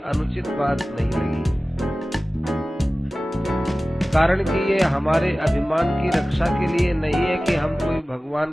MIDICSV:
0, 0, Header, 1, 6, 480
1, 0, Start_track
1, 0, Key_signature, 4, "minor"
1, 0, Tempo, 666667
1, 1050, Time_signature, 4, 2, 24, 8
1, 5770, End_track
2, 0, Start_track
2, 0, Title_t, "Felt piano"
2, 0, Program_c, 0, 0
2, 0, Note_on_c, 0, 78, 87
2, 2457, Note_off_c, 0, 78, 0
2, 3693, Note_on_c, 0, 74, 83
2, 3737, Note_off_c, 0, 74, 0
2, 3895, Note_on_c, 0, 75, 76
2, 3933, Note_off_c, 0, 75, 0
2, 3933, Note_on_c, 0, 76, 96
2, 4176, Note_on_c, 0, 77, 91
2, 4179, Note_off_c, 0, 76, 0
2, 4363, Note_off_c, 0, 77, 0
2, 4374, Note_on_c, 0, 77, 76
2, 4407, Note_on_c, 0, 78, 106
2, 4412, Note_off_c, 0, 77, 0
2, 4462, Note_off_c, 0, 78, 0
2, 4660, Note_on_c, 0, 80, 101
2, 5136, Note_on_c, 0, 78, 103
2, 5149, Note_off_c, 0, 80, 0
2, 5318, Note_off_c, 0, 78, 0
2, 5336, Note_on_c, 0, 76, 69
2, 5373, Note_off_c, 0, 76, 0
2, 5381, Note_on_c, 0, 74, 87
2, 5599, Note_off_c, 0, 74, 0
2, 5626, Note_on_c, 0, 75, 83
2, 5770, Note_off_c, 0, 75, 0
2, 5770, End_track
3, 0, Start_track
3, 0, Title_t, "Grand piano"
3, 0, Program_c, 1, 0
3, 0, Control_c, 1, 64, 127
3, 0, Note_on_c, 1, 54, 68
3, 0, Note_on_c, 1, 57, 62
3, 0, Note_on_c, 1, 61, 65
3, 0, Note_on_c, 1, 64, 64
3, 0, Note_on_c, 1, 68, 78
3, 100, Control_c, 1, 64, 0
3, 101, Note_off_c, 1, 57, 0
3, 103, Note_off_c, 1, 64, 0
3, 104, Note_off_c, 1, 61, 0
3, 105, Note_off_c, 1, 54, 0
3, 106, Note_off_c, 1, 68, 0
3, 245, Control_c, 1, 64, 127
3, 312, Note_on_c, 1, 54, 78
3, 321, Note_on_c, 1, 57, 73
3, 328, Note_on_c, 1, 61, 66
3, 338, Note_on_c, 1, 63, 69
3, 347, Note_on_c, 1, 68, 81
3, 502, Note_off_c, 1, 54, 0
3, 507, Note_off_c, 1, 57, 0
3, 510, Note_off_c, 1, 61, 0
3, 515, Note_off_c, 1, 63, 0
3, 519, Note_off_c, 1, 68, 0
3, 800, Note_on_c, 1, 54, 72
3, 806, Note_on_c, 1, 59, 65
3, 816, Note_on_c, 1, 63, 73
3, 822, Note_on_c, 1, 64, 70
3, 832, Note_on_c, 1, 68, 88
3, 986, Note_off_c, 1, 54, 0
3, 989, Note_off_c, 1, 59, 0
3, 994, Note_off_c, 1, 63, 0
3, 997, Note_off_c, 1, 64, 0
3, 1002, Note_off_c, 1, 68, 0
3, 1058, Control_c, 1, 64, 0
3, 1190, Control_c, 1, 64, 127
3, 1278, Note_on_c, 1, 54, 73
3, 1288, Note_on_c, 1, 57, 63
3, 1295, Note_on_c, 1, 60, 72
3, 1306, Note_on_c, 1, 63, 67
3, 1311, Note_on_c, 1, 68, 80
3, 1465, Note_off_c, 1, 54, 0
3, 1470, Note_off_c, 1, 57, 0
3, 1473, Note_off_c, 1, 60, 0
3, 1479, Note_off_c, 1, 63, 0
3, 1482, Note_off_c, 1, 68, 0
3, 1538, Control_c, 1, 64, 0
3, 1660, Control_c, 1, 64, 127
3, 1753, Note_on_c, 1, 52, 77
3, 1757, Note_on_c, 1, 59, 70
3, 1770, Note_on_c, 1, 61, 75
3, 1776, Note_on_c, 1, 63, 71
3, 1787, Note_on_c, 1, 68, 87
3, 1942, Note_off_c, 1, 52, 0
3, 1945, Note_off_c, 1, 59, 0
3, 1951, Note_off_c, 1, 61, 0
3, 1954, Note_off_c, 1, 63, 0
3, 1959, Note_off_c, 1, 68, 0
3, 2019, Control_c, 1, 64, 0
3, 2163, Control_c, 1, 64, 127
3, 2239, Note_on_c, 1, 54, 77
3, 2246, Note_on_c, 1, 59, 63
3, 2254, Note_on_c, 1, 61, 67
3, 2263, Note_on_c, 1, 64, 67
3, 2272, Note_on_c, 1, 69, 87
3, 2469, Note_off_c, 1, 54, 0
3, 2478, Note_off_c, 1, 59, 0
3, 2480, Note_on_c, 1, 54, 96
3, 2482, Note_off_c, 1, 61, 0
3, 2489, Note_on_c, 1, 59, 75
3, 2492, Note_off_c, 1, 64, 0
3, 2493, Note_on_c, 1, 61, 85
3, 2500, Control_c, 1, 64, 0
3, 2503, Note_off_c, 1, 69, 0
3, 2503, Note_on_c, 1, 64, 86
3, 2514, Note_on_c, 1, 69, 92
3, 2608, Control_c, 1, 64, 127
3, 2838, Note_off_c, 1, 54, 0
3, 2842, Note_off_c, 1, 59, 0
3, 2845, Note_off_c, 1, 61, 0
3, 2850, Note_off_c, 1, 64, 0
3, 2855, Note_off_c, 1, 69, 0
3, 2979, Control_c, 1, 64, 0
3, 3118, Control_c, 1, 64, 127
3, 3200, Note_on_c, 1, 53, 83
3, 3209, Note_on_c, 1, 60, 77
3, 3218, Note_on_c, 1, 62, 72
3, 3225, Note_on_c, 1, 64, 76
3, 3232, Note_on_c, 1, 69, 99
3, 3386, Note_off_c, 1, 53, 0
3, 3390, Note_off_c, 1, 60, 0
3, 3395, Note_off_c, 1, 62, 0
3, 3399, Note_off_c, 1, 64, 0
3, 3402, Note_off_c, 1, 69, 0
3, 3458, Control_c, 1, 64, 0
3, 3577, Control_c, 1, 64, 127
3, 3680, Note_on_c, 1, 52, 60
3, 3689, Note_on_c, 1, 59, 52
3, 3695, Note_on_c, 1, 61, 54
3, 3703, Note_on_c, 1, 63, 58
3, 3713, Note_on_c, 1, 68, 64
3, 3938, Control_c, 1, 64, 0
3, 3982, Note_off_c, 1, 52, 0
3, 3986, Note_off_c, 1, 59, 0
3, 3989, Note_off_c, 1, 61, 0
3, 3993, Note_off_c, 1, 63, 0
3, 3998, Note_off_c, 1, 68, 0
3, 4079, Control_c, 1, 64, 127
3, 4159, Note_on_c, 1, 53, 60
3, 4166, Note_on_c, 1, 59, 54
3, 4174, Note_on_c, 1, 61, 59
3, 4186, Note_on_c, 1, 62, 60
3, 4194, Note_on_c, 1, 66, 57
3, 4237, Note_off_c, 1, 66, 0
3, 4240, Note_on_c, 1, 68, 72
3, 4418, Control_c, 1, 64, 0
3, 4518, Note_off_c, 1, 53, 0
3, 4521, Note_off_c, 1, 59, 0
3, 4525, Note_off_c, 1, 61, 0
3, 4531, Note_off_c, 1, 62, 0
3, 4534, Control_c, 1, 64, 127
3, 4558, Note_off_c, 1, 68, 0
3, 4641, Note_on_c, 1, 57, 72
3, 4647, Note_on_c, 1, 59, 62
3, 4657, Note_on_c, 1, 61, 61
3, 4665, Note_on_c, 1, 64, 62
3, 4676, Note_on_c, 1, 68, 76
3, 4900, Control_c, 1, 64, 0
3, 4942, Note_off_c, 1, 57, 0
3, 4945, Note_off_c, 1, 59, 0
3, 4950, Note_off_c, 1, 61, 0
3, 4954, Note_off_c, 1, 64, 0
3, 4959, Note_off_c, 1, 68, 0
3, 5007, Control_c, 1, 64, 127
3, 5124, Note_on_c, 1, 55, 70
3, 5130, Note_on_c, 1, 60, 63
3, 5140, Note_on_c, 1, 64, 65
3, 5146, Note_on_c, 1, 65, 67
3, 5157, Note_on_c, 1, 68, 60
3, 5199, Note_off_c, 1, 68, 0
3, 5201, Note_on_c, 1, 69, 83
3, 5378, Control_c, 1, 64, 0
3, 5495, Control_c, 1, 64, 127
3, 5597, Note_on_c, 1, 54, 69
3, 5605, Note_on_c, 1, 59, 64
3, 5613, Note_off_c, 1, 64, 0
3, 5615, Note_on_c, 1, 63, 69
3, 5623, Note_on_c, 1, 64, 65
3, 5630, Note_on_c, 1, 68, 76
3, 5770, Note_off_c, 1, 54, 0
3, 5770, Note_off_c, 1, 55, 0
3, 5770, Note_off_c, 1, 59, 0
3, 5770, Note_off_c, 1, 60, 0
3, 5770, Note_off_c, 1, 63, 0
3, 5770, Note_off_c, 1, 64, 0
3, 5770, Note_off_c, 1, 65, 0
3, 5770, Note_off_c, 1, 68, 0
3, 5770, Note_off_c, 1, 69, 0
3, 5770, End_track
4, 0, Start_track
4, 0, Title_t, "Fretless electric bass"
4, 0, Program_c, 2, 35
4, 104, Note_on_c, 2, 35, 81
4, 290, Note_off_c, 2, 35, 0
4, 484, Note_on_c, 2, 35, 76
4, 557, Note_off_c, 2, 35, 0
4, 728, Note_on_c, 2, 32, 77
4, 800, Note_off_c, 2, 32, 0
4, 820, Note_on_c, 2, 39, 89
4, 1007, Note_off_c, 2, 39, 0
4, 1058, Note_on_c, 2, 28, 102
4, 1359, Note_off_c, 2, 28, 0
4, 1545, Note_on_c, 2, 32, 87
4, 1685, Note_on_c, 2, 39, 70
4, 1696, Note_off_c, 2, 32, 0
4, 1871, Note_off_c, 2, 39, 0
4, 2021, Note_on_c, 2, 37, 89
4, 2208, Note_off_c, 2, 37, 0
4, 2407, Note_on_c, 2, 33, 86
4, 2479, Note_off_c, 2, 33, 0
4, 2509, Note_on_c, 2, 35, 98
4, 2615, Note_off_c, 2, 35, 0
4, 2649, Note_on_c, 2, 37, 74
4, 2720, Note_off_c, 2, 37, 0
4, 2743, Note_on_c, 2, 28, 88
4, 2929, Note_off_c, 2, 28, 0
4, 2981, Note_on_c, 2, 30, 107
4, 3281, Note_off_c, 2, 30, 0
4, 3471, Note_on_c, 2, 38, 87
4, 3845, Note_off_c, 2, 38, 0
4, 3945, Note_on_c, 2, 37, 99
4, 4052, Note_off_c, 2, 37, 0
4, 4188, Note_on_c, 2, 37, 85
4, 4372, Note_off_c, 2, 37, 0
4, 4428, Note_on_c, 2, 37, 106
4, 4803, Note_off_c, 2, 37, 0
4, 4902, Note_on_c, 2, 30, 111
4, 5202, Note_off_c, 2, 30, 0
4, 5385, Note_on_c, 2, 29, 95
4, 5762, Note_off_c, 2, 29, 0
4, 5770, End_track
5, 0, Start_track
5, 0, Title_t, "Muted fretless electric bass strokes"
5, 3372, Note_on_c, 9, 29, 42
5, 3444, Note_off_c, 9, 29, 0
5, 4093, Note_on_c, 9, 29, 47
5, 4165, Note_off_c, 9, 29, 0
5, 5289, Note_on_c, 9, 29, 49
5, 5361, Note_off_c, 9, 29, 0
5, 5770, End_track
6, 0, Start_track
6, 0, Title_t, "Drums"
6, 94, Note_on_c, 9, 36, 98
6, 98, Note_on_c, 9, 42, 72
6, 166, Note_off_c, 9, 36, 0
6, 170, Note_off_c, 9, 42, 0
6, 322, Note_on_c, 9, 42, 56
6, 394, Note_off_c, 9, 42, 0
6, 566, Note_on_c, 9, 42, 65
6, 581, Note_on_c, 9, 37, 98
6, 638, Note_off_c, 9, 42, 0
6, 653, Note_off_c, 9, 37, 0
6, 705, Note_on_c, 9, 42, 37
6, 717, Note_on_c, 9, 36, 86
6, 718, Note_on_c, 9, 37, 29
6, 777, Note_off_c, 9, 42, 0
6, 789, Note_off_c, 9, 36, 0
6, 790, Note_off_c, 9, 37, 0
6, 806, Note_on_c, 9, 42, 59
6, 878, Note_off_c, 9, 42, 0
6, 959, Note_on_c, 9, 37, 30
6, 1031, Note_off_c, 9, 37, 0
6, 1045, Note_on_c, 9, 42, 74
6, 1049, Note_on_c, 9, 36, 107
6, 1117, Note_off_c, 9, 42, 0
6, 1121, Note_off_c, 9, 36, 0
6, 1289, Note_on_c, 9, 42, 63
6, 1361, Note_off_c, 9, 42, 0
6, 1451, Note_on_c, 9, 37, 32
6, 1523, Note_off_c, 9, 37, 0
6, 1527, Note_on_c, 9, 42, 74
6, 1544, Note_on_c, 9, 37, 107
6, 1599, Note_off_c, 9, 42, 0
6, 1616, Note_off_c, 9, 37, 0
6, 1776, Note_on_c, 9, 42, 76
6, 1780, Note_on_c, 9, 37, 38
6, 1848, Note_off_c, 9, 42, 0
6, 1852, Note_off_c, 9, 37, 0
6, 2014, Note_on_c, 9, 36, 97
6, 2019, Note_on_c, 9, 42, 76
6, 2086, Note_off_c, 9, 36, 0
6, 2091, Note_off_c, 9, 42, 0
6, 2239, Note_on_c, 9, 42, 57
6, 2311, Note_off_c, 9, 42, 0
6, 2393, Note_on_c, 9, 42, 48
6, 2465, Note_off_c, 9, 42, 0
6, 2485, Note_on_c, 9, 42, 64
6, 2557, Note_off_c, 9, 42, 0
6, 2630, Note_on_c, 9, 42, 36
6, 2647, Note_on_c, 9, 38, 62
6, 2702, Note_off_c, 9, 42, 0
6, 2719, Note_off_c, 9, 38, 0
6, 2730, Note_on_c, 9, 42, 66
6, 2802, Note_off_c, 9, 42, 0
6, 2888, Note_on_c, 9, 38, 80
6, 2960, Note_off_c, 9, 38, 0
6, 2970, Note_on_c, 9, 42, 84
6, 2972, Note_on_c, 9, 36, 103
6, 3042, Note_off_c, 9, 42, 0
6, 3044, Note_off_c, 9, 36, 0
6, 3215, Note_on_c, 9, 42, 70
6, 3287, Note_off_c, 9, 42, 0
6, 3450, Note_on_c, 9, 42, 75
6, 3467, Note_on_c, 9, 38, 102
6, 3522, Note_off_c, 9, 42, 0
6, 3539, Note_off_c, 9, 38, 0
6, 3699, Note_on_c, 9, 42, 84
6, 3703, Note_on_c, 9, 38, 40
6, 3771, Note_off_c, 9, 42, 0
6, 3775, Note_off_c, 9, 38, 0
6, 3936, Note_on_c, 9, 36, 99
6, 3939, Note_on_c, 9, 42, 79
6, 4008, Note_off_c, 9, 36, 0
6, 4011, Note_off_c, 9, 42, 0
6, 4161, Note_on_c, 9, 42, 56
6, 4233, Note_off_c, 9, 42, 0
6, 4406, Note_on_c, 9, 42, 73
6, 4421, Note_on_c, 9, 38, 104
6, 4478, Note_off_c, 9, 42, 0
6, 4493, Note_off_c, 9, 38, 0
6, 4545, Note_on_c, 9, 42, 44
6, 4559, Note_on_c, 9, 36, 95
6, 4559, Note_on_c, 9, 38, 35
6, 4617, Note_off_c, 9, 42, 0
6, 4631, Note_off_c, 9, 36, 0
6, 4631, Note_off_c, 9, 38, 0
6, 4648, Note_on_c, 9, 42, 64
6, 4720, Note_off_c, 9, 42, 0
6, 4800, Note_on_c, 9, 38, 37
6, 4872, Note_off_c, 9, 38, 0
6, 4886, Note_on_c, 9, 42, 86
6, 4892, Note_on_c, 9, 36, 111
6, 4958, Note_off_c, 9, 42, 0
6, 4964, Note_off_c, 9, 36, 0
6, 5133, Note_on_c, 9, 42, 66
6, 5205, Note_off_c, 9, 42, 0
6, 5371, Note_on_c, 9, 42, 81
6, 5388, Note_on_c, 9, 38, 114
6, 5443, Note_off_c, 9, 42, 0
6, 5460, Note_off_c, 9, 38, 0
6, 5615, Note_on_c, 9, 42, 85
6, 5687, Note_off_c, 9, 42, 0
6, 5770, End_track
0, 0, End_of_file